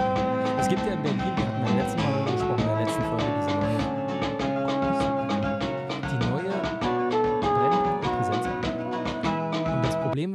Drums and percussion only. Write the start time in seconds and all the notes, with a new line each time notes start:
0.16 kick, cross-stick, ride
0.45 cross-stick, ride
0.59 kick, ride
0.77 kick, cross-stick, ride
1.06 cross-stick, ride
1.19 kick, ride
1.37 kick, cross-stick, ride
1.66 cross-stick, ride
1.80 kick, ride
1.98 kick, cross-stick, crash
2.26 cross-stick, closed hi-hat
2.40 kick
2.58 kick, cross-stick, closed hi-hat
2.87 cross-stick, closed hi-hat
3.01 kick
3.19 kick, cross-stick, closed hi-hat
3.48 cross-stick, closed hi-hat
3.61 kick
3.79 kick, cross-stick, closed hi-hat
4.08 closed hi-hat
4.22 kick, cross-stick
4.39 kick, cross-stick, closed hi-hat
4.68 cross-stick, closed hi-hat
4.82 kick
5.00 kick, cross-stick, closed hi-hat
5.29 cross-stick, closed hi-hat
5.43 kick
5.61 kick, cross-stick, closed hi-hat
5.77 closed hi-hat
5.89 cross-stick, closed hi-hat
6.03 kick, closed hi-hat
6.21 kick, cross-stick, closed hi-hat
6.37 closed hi-hat
6.50 closed hi-hat
6.64 kick, cross-stick
6.81 kick, cross-stick, closed hi-hat
7.11 cross-stick, closed hi-hat
7.24 kick
7.42 kick, cross-stick, closed hi-hat
7.71 cross-stick, closed hi-hat
7.85 kick
8.03 kick, cross-stick, closed hi-hat
8.32 cross-stick, closed hi-hat
8.45 kick
8.63 kick, cross-stick, closed hi-hat
8.92 closed hi-hat
9.05 kick, cross-stick
9.23 kick, cross-stick, closed hi-hat
9.52 cross-stick, closed hi-hat
9.66 kick
9.84 kick, cross-stick, closed hi-hat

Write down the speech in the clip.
einmal. Es gibt ja in Berlin, wir hatten beim letzten Mal drüber gesprochen, in der letzten Folge, diese neue, guck nicht so, Alter, die neue Brennpunkt- und Präsenzeinheit. Und das Problem